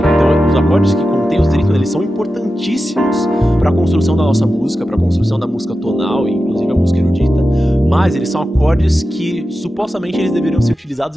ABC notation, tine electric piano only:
X:1
M:4/4
L:1/16
Q:1/4=67
K:Fmix
V:1 name="Tine electric piano"
[G,B,DEF]12- [G,B,DEF] [G,B,DEF]3 | [G,A,CEF]8- [G,A,CEF]2 [G,A,CEF] [G,A,CEF]2 [G,A,CEF]3 | [G,B,DEF]12- [G,B,DEF] [G,B,CDF]3 |]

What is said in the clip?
Então, os acordes que contêm o trítono, eles são importantíssimos para a construção da nossa música, para a construção da música tonal e inclusive a música erudita, mas eles são acordes que supostamente eles deveriam ser utilizados